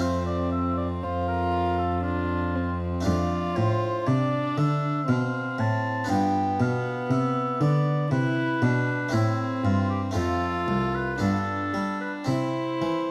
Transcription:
Already playing: F2 A3 C4
0.00 C4 F4 C5
0.26 D5
0.52 E5
0.77 D5
1.02 F4 C5
1.28 A#4
1.78 A4
2.03 D4 F4
2.55 C4
3.01 A3 D4 F4 D5
3.05 F2 F4
3.56 A2 C5
4.06 C3 D4 D5
4.58 D3 E5
5.08 B2 C4 F5
5.59 A2 A5
6.04 B3 D4 F4
6.09 G2 B3 G5
6.60 B2 F5
7.10 C3 E5
7.61 D3 D5
8.11 C3 E4 B4
8.62 B2 D4
9.09 A3 C4 E4
9.13 A2 C4 E4
9.64 G2 F4
9.90 G4
10.11 A3 C4 F4
10.15 F2 F4 A4
10.67 C2
10.94 B4
11.18 G2 B3 D4 F4 A4
11.73 G3
12.01 B4
12.24 C3 C4 E4 C5
12.29 E4
12.82 E3

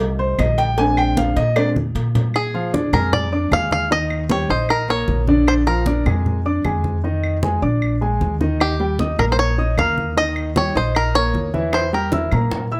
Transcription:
Already playing: C2 G3 A3 D#4
0.00 cowbell, high conga
0.19 C5, high conga
0.38 A#1 D#5, cowbell, high conga, claves
0.58 G5, cowbell
0.78 G#3 C4 D4 G#5, cowbell, high conga
0.97 G5, high conga, claves
1.17 F5, cowbell, high conga
1.36 A#2 D#5, cowbell, high conga
1.56 G#3 C4 D4 D5, cowbell, high conga, claves
1.76 high conga
1.95 A#2, cowbell
2.15 cowbell, low conga
2.34 G#4, high conga, claves
2.54 F3 F4 F5, high conga
2.73 D4 D5 D6, high conga
2.93 F2 G#3 G#4 A#4 G#5, low conga, claves
3.13 D5, high conga, low conga
3.32 D4 D5 D6, high conga
3.51 D#2 G#3 G#4 F5 G#5, high conga, claves
3.71 F5, high conga
3.90 D#3 D#4 D#5, high conga
4.10 high conga, claves
4.30 G3 G4 C#5 G5, high conga
4.49 A#1 D#4 C5 D#5 D#6, high conga
4.69 A#4, high conga, claves
4.88 A#3 A#4 C#5 A#5, high conga
5.08 A#1, high conga
5.27 D3 D4 D5, high conga
5.47 C5, high conga, claves
5.67 F3 F4 A#4 F5, high conga
5.86 D4 D5 D6, high conga
6.06 F2 G#3 G#4 G#5, low conga, claves
6.26 high conga, low conga
6.45 D4 D5 D6, high conga
6.64 F2 G#3 G#4 G#5, high conga, claves
6.84 high conga
7.04 D#3 D#4 D#5, high conga
7.24 high conga, claves
7.43 G#3 G#4 G#5, high conga
7.62 A#1 D4 D5 D6, high conga
7.82 high conga, claves
8.01 G#3 G#4 G#5, high conga
8.21 D#2, high conga
8.41 D#3 D#4 D#5, high conga
8.60 G4, high conga, claves
8.80 G3 G4 G5, high conga
8.99 D#4 D#5 D#6, high conga
9.19 A#1 A#3 A#4 A#5, low conga, claves
9.32 C5
9.39 C#5
9.58 D#4 D#5 D#6, high conga
9.77 D#2 A#3 A#4 F5 A#5, high conga, claves
9.98 high conga
10.17 D#3 D#4 D#5, high conga
10.36 high conga, claves
10.56 G3 G4 C#5 G5, high conga
10.75 A#1 D#4 C5 D#5 D#6, high conga
10.95 A#4, high conga, claves
11.15 A#3 A#4 C#5 A#5, high conga
11.34 E2, high conga
11.54 E3 E4 E5, high conga
11.73 C5, high bongo, high conga, claves
11.93 G3 G4 A#4 G5, high conga
12.12 E4 E5 E6, high bongo, high conga
12.31 A#2 A#3 A#4 A#5, low conga, claves
12.52 high bongo, high conga, low conga
12.71 E4 E5 E6, high conga

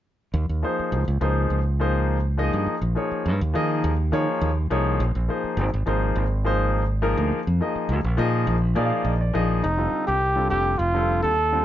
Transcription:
0.34 D#2
0.49 D#2
0.62 F3 A#3 D#4 G#4 C5
0.79 muted fingered electric bass stroke
0.92 C#2
1.08 C#2
1.21 C#2 F3 A#3 D#4 G#4 C5
1.50 C#2
1.80 F3 A#3 D#4 G#4 C5
2.37 F3 A#3 D#4 G#4 D#5
2.53 G2
2.67 muted fingered electric bass stroke
2.82 A#1
2.95 F3 A#3 D#4 G#4 C#5
3.12 muted fingered electric bass stroke
3.26 G2
3.41 D#2
3.54 D#3 F3 A#3 D#4 G#4 D#5
3.84 D#2
4.12 D#3 F3 A#3 D#4 G#4 C#5
4.41 D#2
4.70 C2 F3 A#3 D#4 G#4 C#5
5.00 A#1
5.15 A#1
5.29 F3 A#3 D#4 G#4 C5
5.44 muted fingered electric bass stroke
5.57 G#1
5.74 G#1
5.86 G#1 F3 A#3 D#4 G#4 C5
6.16 G#1
6.44 F3 A#3 D#4 G#4 C5
7.02 F3 A#3 D#4 G#4 A#4
7.17 D2
7.32 muted fingered electric bass stroke
7.47 F2
7.60 F3 A#3 D#4 G#4 D#5
7.75 muted fingered electric bass stroke
7.89 D2
8.04 A#1
8.17 A#2 F3 A#3 D#4 G#4 D#5
8.47 A#1
8.75 A#2 F3 A#3 D#4 G#4 D5 G#5
8.86 F5
9.04 A#1 D#5
9.21 D5
9.33 A#1 F3 A#3 D#4 G#4 D#5
9.63 F1 D#4
9.77 D3 G3 C4 F4 A4
9.92 muted fingered electric bass stroke
10.07 C2 G4
10.36 D3 G3 C4 F4 A4
10.50 F1 G4
10.78 F1 F4
10.94 D3 G3 C4 F4 A4
11.23 D#2 A4
11.52 D3 G3 C4 F4 A4

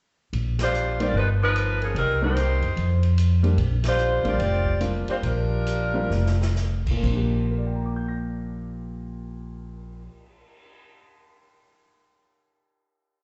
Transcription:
0.33 A#1, ride
0.59 G3 D4 F4 C5, snare, ride
0.74 hi-hat pedal
1.00 G3 A#3 B3 C4 D#4 F4 G4 D5, ride
1.14 G1 F3 A#3 D#4 B4
1.42 F3 D#4 A#4 B4
1.56 hi-hat pedal, ride
1.82 F3 A#3 C#4 G#4, ride
1.95 C2 G3 C4 D#4 A#4, ride
2.22 G3 A#3 C4 D4 D#4 G4 C5
2.37 hi-hat pedal, ride
2.62 F#2, ride
2.76 F2, ride
3.03 ride
3.18 hi-hat pedal, ride
3.43 G3 A#3 C4 D4 G4, ride
3.57 A#1, ride
3.83 C5, snare, ride
3.88 G3 D4 F4
3.98 hi-hat pedal
4.24 A1 G3 A#3 C4 D4 F4 G4 D5, ride
4.38 F1, ride
4.66 kick
4.80 G3 A#3 C4 D4 F4, hi-hat pedal, ride
5.07 G3 D4 F4 C5, muted upright bass stroke, ride
5.23 A#1 G3 D4 F4 A#4, ride
5.67 hi-hat pedal, ride
5.94 G3 A#3 C4 D4 F4
6.10 F1, snare
6.26 snare
6.42 snare
6.56 snare, hi-hat pedal
6.86 kick, crash
6.91 A#2
6.97 A#3
7.03 A#1 C4, kick, crash
7.10 D4
7.16 G4
7.34 cymbal swell
7.51 A#4
7.58 D5
7.67 G5
7.75 A#5
7.86 D6
7.96 G6
8.08 A#6

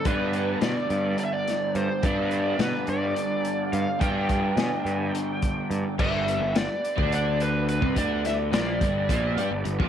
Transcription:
Already playing: B3 D4 G4 A4
0.05 G2 D3 G3 B3 D4 B4, kick, closed hi-hat
0.33 closed hi-hat
0.61 B2 D5, snare, closed hi-hat
0.90 G2, closed hi-hat
1.18 D5, closed hi-hat
1.25 E5
1.33 D5
1.47 snare, closed hi-hat
1.75 G2 C5, closed hi-hat
2.03 G2 D3 G3 B3 D4 D5, kick, closed hi-hat
2.31 closed hi-hat
2.59 B2 B4, snare, closed hi-hat
2.87 G2 D5, closed hi-hat
3.16 closed hi-hat
3.45 closed hi-hat
3.73 G2 F5, closed hi-hat
3.99 G2 D3 G3 B3 D4 G5, kick, closed hi-hat
4.29 kick, closed hi-hat
4.57 B2, snare, closed hi-hat
4.61 G#5
4.77 G5
4.85 G2, closed hi-hat
4.94 G#5
5.10 G5
5.15 closed hi-hat
5.42 kick, closed hi-hat
5.71 G2, closed hi-hat
5.98 G1 G2 G3 B3 D4 G4 B4 E5, kick, crash
6.28 closed hi-hat
6.40 G1 G2
6.55 D5, snare, closed hi-hat
6.85 closed hi-hat
6.96 D2 D3 D4, kick
7.12 D5, closed hi-hat
7.40 B4, closed hi-hat
7.69 B4, closed hi-hat
7.82 C2 C3 C4, kick
7.96 D2 D3 D4 D5, kick, closed hi-hat
8.25 E5, snare, closed hi-hat
8.52 A#1 A#2 A#3 D5, snare, closed hi-hat
8.81 G1 G2 G3, kick, closed hi-hat
9.09 A#1 A#2 A#3, kick, closed hi-hat
9.37 G2 G3 G4, closed hi-hat
9.51 G1 G2
9.65 G1 G2, closed hi-hat
9.79 A#1 A#2 A#3, kick

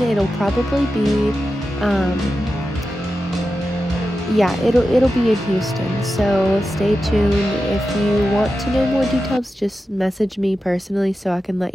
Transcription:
Already playing: G#1 G#2 D#3 G#3 B3 D#4 G4 G#4
0.19 G#1 G#3 B3 D#4 F4 G#4, kick, ride
0.33 G#3 B3 D#4 G#4
0.46 C#2 C#3 F3 G#3 C#4 F4, kick, ride
0.77 ride
0.91 G#3 C#4 F4
1.04 C#2 C#3 F3 G#3 C#4 F4, snare, ride
1.08 C#4
1.33 F3 G#3 C#4 D#4 F4, ride
1.47 muted clean electric guitar stroke
1.60 C#2 C#3 G#3, kick, ride
1.64 C#4 F4
1.76 muted clean electric guitar stroke
1.89 C#2 F3 G#3 C#4 F4, ride
2.04 G#3 C#4 F4
2.17 C#2 C#3 F3 G#3 C#4 F4, snare, ride
2.21 A#4
2.46 D#2 F3 G#3 C#4 F4, kick, ride
2.50 G#4
2.60 G#3 C#4 F4
2.73 F1 F2 C3, kick, ride
2.77 F3
3.03 F1, ride
3.32 F1 C5, snare, ride
3.61 F1 F2 C3 F3, ride
3.89 F1 F2 C3 G#4, kick, ride
3.93 F3
4.17 F2, ride
4.46 F1, snare, ride
4.50 A#4
4.76 F1 A4, kick, ride
5.02 A1 A2 E3 A3 F#4, kick, snare
5.07 A3
5.34 E4, snare
5.60 A1, high tom
5.87 E3 A3, high tom
5.91 A2 F4
6.16 G1 G2 D3 G3, kick, mid tom
6.21 G3
6.33 mid tom
6.46 G1, mid tom
6.61 mid tom
6.74 G1, mid tom
6.89 floor tom
7.03 D2 G2 D3 G3, floor tom
7.18 floor tom
7.29 C2 C3 G3 C4, kick, crash
7.37 D#5
7.61 C2
7.75 kick
7.88 C2, snare, open hi-hat
8.17 C2 G5, kick
8.44 C2 C3 G3 C4 F5, kick, open hi-hat
8.72 C2 G3 C4 D#5, kick
8.76 C3
9.01 C2 C3 G3 C4, snare, open hi-hat
9.31 G2

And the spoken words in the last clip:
It'll probably be um, yeah, it'll it'll be in Houston. So stay tuned. If you want to know more details, just message me personally so I can let